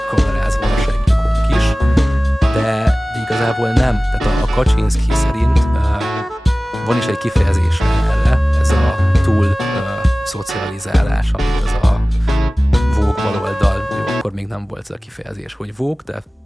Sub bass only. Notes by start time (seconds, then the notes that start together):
0.18 F#1
0.63 E1
1.08 A1
1.81 C#2
3.77 F#1
4.23 E1
4.67 A1
5.40 C#2
7.36 E2
7.81 A1
8.26 D2
8.98 F#2
10.95 A1
11.40 E1
11.84 A1
12.57 C#2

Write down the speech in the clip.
kamerázva a segjukunk is, de, de igazából nem. Tehát a, a Kaczynski szerint uh, van is egy kifejezése erre, ez a túl uh, szocializálás, amit ez a vók baloldal, jó, akkor még nem volt ez a kifejezés, hogy vók, de